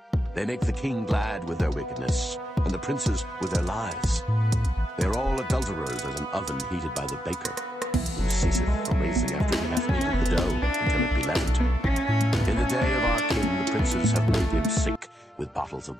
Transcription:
0.13 B3 B4, kick, closed hi-hat
0.26 closed hi-hat
0.62 kick, closed hi-hat
0.74 closed hi-hat
1.11 kick, closed hi-hat
1.23 closed hi-hat
1.48 closed hi-hat
1.60 kick, closed hi-hat
1.72 closed hi-hat
1.96 closed hi-hat
2.08 kick, closed hi-hat
2.21 closed hi-hat
2.57 kick
2.69 closed hi-hat
3.06 kick, closed hi-hat
3.18 closed hi-hat
3.43 closed hi-hat
3.47 closed hi-hat
3.51 closed hi-hat
3.55 kick, closed hi-hat
3.59 closed hi-hat
3.63 closed hi-hat
3.67 closed hi-hat
3.91 closed hi-hat
4.04 A1, kick, closed hi-hat
4.16 closed hi-hat
4.28 A2
4.52 kick, closed hi-hat
4.65 A1, closed hi-hat
4.77 A1
5.01 kick, closed hi-hat
5.13 closed hi-hat
5.26 E1
5.38 closed hi-hat
5.50 kick, closed hi-hat
5.62 closed hi-hat
5.87 closed hi-hat
5.90 closed hi-hat
5.93 closed hi-hat
5.96 closed hi-hat
5.99 closed hi-hat
6.02 closed hi-hat
6.08 closed hi-hat
6.17 closed hi-hat
6.48 closed hi-hat
6.60 closed hi-hat
6.96 closed hi-hat
7.09 closed hi-hat
7.33 closed hi-hat
7.45 cross-stick, closed hi-hat
7.57 cross-stick, closed hi-hat
7.82 cross-stick, closed hi-hat
7.94 B1 E3 A3 B3 A4, kick, crash
8.06 closed hi-hat
8.18 F#1 F#3 B4
8.30 closed hi-hat
8.43 B4, kick
8.55 B1 B3, closed hi-hat
8.67 B1 G#3
8.79 B4
8.85 closed hi-hat
8.91 F#3, kick
9.04 B4
9.16 A1 B3
9.28 closed hi-hat
9.40 G#3 B4, kick
9.52 snare, closed hi-hat
9.65 B3 B4
9.77 B3, closed hi-hat
9.89 C#4, kick
10.01 B4, closed hi-hat
10.13 F#1 B3
10.26 B4, closed hi-hat
10.38 B3, kick, snare
10.50 B1, closed hi-hat
10.62 B1 D4 B4
10.74 closed hi-hat
10.87 B4, kick
10.99 B3
11.11 B1
11.23 B4, closed hi-hat
11.35 kick, snare
11.48 B1 B4, closed hi-hat
11.60 B3
11.84 A1 C#4 E4, kick
11.96 closed hi-hat
12.09 A2 E4
12.21 A3, closed hi-hat
12.33 B3, kick, snare
12.37 kick
12.41 kick
12.45 A1 E4, closed hi-hat
12.57 A1 C#4
12.70 E4, closed hi-hat
12.82 A3 D4, kick
13.06 E1 E4
13.18 closed hi-hat
13.30 C#4 E4, kick, snare
13.43 A3, closed hi-hat
13.67 E4, closed hi-hat
13.79 B3, kick
13.91 E4, closed hi-hat
14.04 A2 A3
14.16 closed hi-hat
14.28 A3 E4, kick
14.34 snare
14.40 A1, closed hi-hat
14.52 A1 E4
14.65 A3, closed hi-hat
14.77 kick
14.89 E4

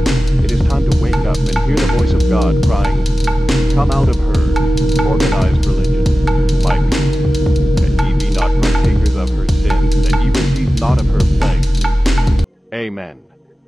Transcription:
Already playing: D#4 A#4
0.06 E1, snare, closed hi-hat, ride
0.27 closed hi-hat
0.39 kick
0.49 closed hi-hat, ride
0.60 kick
0.70 D#1, closed hi-hat
0.92 kick, closed hi-hat, ride
1.13 closed hi-hat, low woodblock
1.34 D#1, closed hi-hat, ride
1.46 closed hi-hat
1.49 closed hi-hat
1.53 closed hi-hat, low woodblock
1.77 snare, closed hi-hat, ride
1.89 low woodblock
1.99 kick, closed hi-hat
2.11 kick
2.20 A#1, closed hi-hat, ride
2.42 closed hi-hat
2.63 D#1, kick, closed hi-hat, ride
2.85 closed hi-hat, low woodblock
3.06 closed hi-hat, ride
3.18 closed hi-hat
3.20 closed hi-hat
3.24 closed hi-hat, low woodblock
3.49 E1, snare, closed hi-hat, ride
3.70 closed hi-hat
3.82 kick
3.92 closed hi-hat, ride
4.03 kick
4.13 D#1, closed hi-hat
4.35 kick, closed hi-hat, ride
4.56 closed hi-hat, low woodblock
4.77 D#1, closed hi-hat, ride
4.89 closed hi-hat
4.92 closed hi-hat
4.96 closed hi-hat, low woodblock
5.20 snare, closed hi-hat, ride
5.32 low woodblock
5.42 kick, closed hi-hat
5.53 kick
5.63 D#1, closed hi-hat, ride
5.84 closed hi-hat
6.06 E1, kick, closed hi-hat, ride
6.27 closed hi-hat, low woodblock
6.49 closed hi-hat, ride
6.61 closed hi-hat
6.63 closed hi-hat
6.67 closed hi-hat, low woodblock
6.92 F#1, snare, closed hi-hat, ride
7.13 closed hi-hat
7.25 kick
7.35 closed hi-hat, ride
7.46 kick
7.56 E1, closed hi-hat
7.77 kick, closed hi-hat, ride
7.99 closed hi-hat, low woodblock
8.20 E1, closed hi-hat, ride
8.32 closed hi-hat
8.35 closed hi-hat
8.38 closed hi-hat, low woodblock
8.63 snare, closed hi-hat, ride
8.75 low woodblock
8.84 kick, closed hi-hat
8.96 kick
9.06 B1, closed hi-hat, ride
9.27 closed hi-hat
9.49 E1, kick, closed hi-hat, ride
9.70 closed hi-hat, low woodblock
9.92 closed hi-hat, ride
10.03 closed hi-hat
10.06 closed hi-hat
10.10 closed hi-hat, low woodblock
10.34 F#1, snare, closed hi-hat, ride
10.56 closed hi-hat
10.68 kick
10.77 closed hi-hat, ride
10.89 kick
10.99 E1, closed hi-hat
11.20 kick, closed hi-hat, ride
11.42 snare, closed hi-hat, low woodblock
11.63 E1, closed hi-hat, ride
11.75 closed hi-hat
11.77 closed hi-hat
11.81 closed hi-hat, low woodblock
12.06 snare, closed hi-hat, ride
12.18 low woodblock
12.27 kick, closed hi-hat
12.39 kick, closed hi-hat

